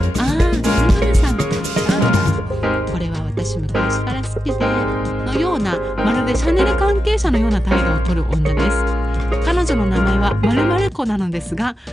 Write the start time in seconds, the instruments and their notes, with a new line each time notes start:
0.03 closed hi-hat
0.15 analog synth bass A#1, cross-stick, open hi-hat, high conga, cabasa
0.28 closed hi-hat, low conga, cabasa
0.40 clean electric guitar G#4 A#4 D#5, kick, closed hi-hat, cabasa
0.52 analog synth bass A#1, snare, closed hi-hat, high conga
0.64 grand piano G#3 C#4 F4 A#4, muted clean electric guitar stroke, open hi-hat, muted conga, cabasa
0.77 analog synth bass A#1, closed hi-hat, cabasa
0.89 kick, snare, closed hi-hat, cabasa
1.02 clean electric guitar G#4 A#4 C#5, closed hi-hat, high conga
1.14 kick, open hi-hat, muted conga, cabasa
1.26 cross-stick, closed hi-hat, cabasa
1.39 clean electric guitar G#4 A#4 C#5, cross-stick, closed hi-hat, high tom, muted conga, high conga, cabasa
1.52 snare, closed hi-hat
1.64 open hi-hat, cabasa
1.76 clean electric guitar G#4 A#4 D#5, snare, high conga, cabasa
1.89 snare, closed hi-hat, cabasa
2.00 grand piano G#3 C#4 F4 A#4, closed hi-hat, mid tom
2.13 cross-stick, mid tom, open hi-hat, muted conga, high conga, cabasa
2.25 closed hi-hat, mid tom, low conga, cabasa
2.38 analog synth bass G#1, muted clean electric guitar stroke
2.50 clean electric guitar G4 G#4 C5
2.63 grand piano G#3 C4 D#4 G4 A#4
3.37 clean electric guitar G4 G#4 C5, cross-stick
3.74 grand piano G#3 C4 D#4 G4 A#4, clean electric guitar G4 G#4 C5
4.11 muted clean electric guitar stroke, cross-stick
4.36 muted clean electric guitar stroke
4.49 clean electric guitar G4 G#4 C5
4.61 grand piano G#3 C4 D#4 A#4 G5
5.35 clean electric guitar G4 G#4 C5, cross-stick
5.73 clean electric guitar G4 G#4 C5
5.98 grand piano G#3 C4 D#4 A#4 G5
6.10 muted clean electric guitar stroke, cross-stick
6.34 analog synth bass A#1, muted clean electric guitar stroke
6.47 clean electric guitar G#4 A#4 C#5
6.59 grand piano G#3 C4 C#4 F4 A#4
7.34 clean electric guitar G#4 A#4 C#5, cross-stick
7.71 grand piano G#3 C4 C#4 F4 A#4, clean electric guitar G#4 A#4 C#5
8.08 muted clean electric guitar stroke, cross-stick
8.33 muted clean electric guitar stroke
8.45 clean electric guitar G#4 A#4 C#5
8.57 grand piano G#3 C#4 F4 A#4
9.20 cross-stick
9.32 clean electric guitar G#4 A#4 C#5, cross-stick
9.69 clean electric guitar G#4 A#4 C#5
9.94 grand piano G#3 C#4 F4 A#4
10.06 muted clean electric guitar stroke, cross-stick
10.31 analog synth bass G#1, muted clean electric guitar stroke
10.43 clean electric guitar G4 G#4 A#4, high conga
10.56 grand piano G#3 C4 D#4 G4 A#4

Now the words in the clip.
「ああまるさんも買ったんだ。これは私昔から好きで」のようなまるでシャネル関係者のような態度をとる女です。彼女の名前はまるまる子なのですが